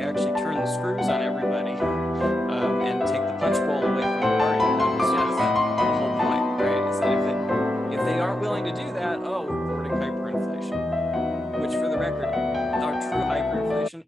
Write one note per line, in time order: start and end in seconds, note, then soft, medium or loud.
0.00 0.17 G2 medium
0.00 0.11 G3 soft
0.00 0.12 B3 soft
0.00 0.12 D4 soft
0.00 0.16 G4 medium
0.00 0.15 B4 soft
0.00 0.14 D5 medium
0.00 0.15 E5 medium
0.14 0.53 G3 soft
0.14 0.53 B3 soft
0.14 0.53 D4 soft
0.14 0.35 G4 soft
0.14 0.35 B4 medium
0.14 0.36 D5 medium
0.35 0.56 A5 medium
0.56 0.98 B2 soft
0.56 0.96 B4 soft
0.56 0.96 D5 soft
0.56 0.99 G5 medium
0.98 1.39 G3 soft
0.98 1.40 B3 soft
0.98 1.40 D4 soft
0.98 1.10 F#5 medium
1.08 1.42 E5 medium
1.42 1.78 G3 soft
1.42 1.78 B3 soft
1.42 1.79 D4 soft
1.42 1.79 G4 soft
1.42 1.78 B4 medium
1.42 1.81 D5 medium
1.80 2.21 E2 medium
1.80 2.19 E4 medium
1.80 2.19 G4 medium
1.80 2.21 B4 medium
2.20 2.59 G3 soft
2.20 2.60 B3 soft
2.20 2.60 E4 soft
2.20 2.63 C5 medium
2.61 2.98 G3 soft
2.61 2.99 B3 soft
2.61 2.81 E4 medium
2.61 2.81 G4 medium
2.61 2.82 B4 medium
2.81 3.01 F#5 medium
3.01 3.41 G2 medium
3.01 3.39 G4 medium
3.01 3.39 B4 medium
3.01 3.41 E5 medium
3.41 3.80 G3 soft
3.41 3.80 B3 soft
3.41 3.81 E4 medium
3.41 3.52 D5 medium
3.52 3.83 C5 medium
3.82 4.19 G3 soft
3.82 4.19 B3 medium
3.82 4.02 E4 medium
3.82 4.02 G4 medium
3.82 4.03 B4 medium
4.02 4.22 G5 medium
4.22 4.61 A2 medium
4.22 4.40 A4 medium
4.22 4.40 C5 medium
4.22 4.41 F#5 medium
4.40 4.61 A5 medium
4.60 4.98 F#3 soft
4.60 4.98 C4 medium
4.60 4.98 E4 medium
4.60 4.81 B5 loud
4.80 5.01 C6 loud
5.00 5.37 F#3 soft
5.00 5.37 C4 soft
5.00 5.37 E4 medium
5.00 5.20 D6 loud
5.18 5.39 C6 medium
5.38 5.79 A2 medium
5.38 5.58 D#5 medium
5.38 5.58 F#5 medium
5.38 5.59 B5 loud
5.56 5.79 C6 loud
5.78 6.18 F#3 medium
5.78 6.18 B3 soft
5.78 6.18 D#4 medium
5.78 6.18 D#5 medium
5.78 6.18 F#5 medium
5.78 6.21 B5 loud
6.19 6.57 F#3 soft
6.19 6.58 B3 medium
6.19 6.58 D#4 soft
6.19 6.40 D#5 medium
6.19 6.40 F#5 medium
6.19 6.41 A5 medium
6.58 7.03 G2 medium
6.58 7.01 G4 medium
6.58 7.01 B4 medium
6.58 7.03 D5 medium
7.02 7.47 G3 soft
7.02 7.47 B3 soft
7.02 7.47 E4 medium
7.02 7.48 G4 medium
7.02 7.47 B4 medium
7.02 7.50 E5 medium
7.49 7.97 A2 medium
7.49 7.94 F#3 soft
7.49 7.95 C4 soft
7.49 7.94 F#4 medium
7.49 7.95 A4 medium
7.49 7.96 C5 medium
7.97 8.50 B2 medium
7.97 8.48 D#4 medium
7.97 8.48 F#4 medium
7.97 8.51 C5 medium
8.49 8.99 F#3 soft
8.49 9.02 D#4 soft
8.49 9.02 F#4 soft
8.49 9.25 B4 medium
9.03 9.45 F#3 soft
9.03 9.45 D#4 soft
9.03 9.45 F#4 soft
9.48 9.90 E2 soft
9.48 9.69 G4 medium
9.69 9.91 B4 medium
9.89 10.30 G3 soft
9.89 10.30 B3 soft
9.89 10.31 E4 soft
9.89 10.33 C5 medium
10.31 10.70 G3 soft
10.31 10.70 B3 soft
10.31 10.70 E4 soft
10.31 10.72 B4 soft
10.72 11.13 E2 soft
10.72 10.93 D#5 medium
10.92 11.14 E5 medium
11.13 11.52 F#3 soft
11.13 11.52 B3 soft
11.13 11.52 D#4 soft
11.13 11.55 F#5 medium
11.54 11.91 F#3 soft
11.54 11.91 B3 soft
11.54 11.91 D#4 soft
11.54 11.72 D#5 medium
11.73 11.93 D#5 medium
11.94 12.34 D2 soft
11.94 12.24 D5 medium
12.23 12.34 E5 medium
12.33 12.72 F#3 soft
12.33 12.72 B3 soft
12.33 12.72 F#4 soft
12.33 12.55 F#5 medium
12.55 12.75 G5 medium
12.73 13.09 F#3 soft
12.73 13.10 B3 soft
12.73 13.10 F#4 soft
12.73 12.93 A5 medium
12.93 13.13 G5 medium
13.12 13.52 C2 soft
13.12 13.32 F#5 medium
13.31 13.72 E5 medium
13.53 13.89 E3 soft
13.53 13.89 A3 soft
13.53 13.89 A4 soft
13.70 13.89 D5 medium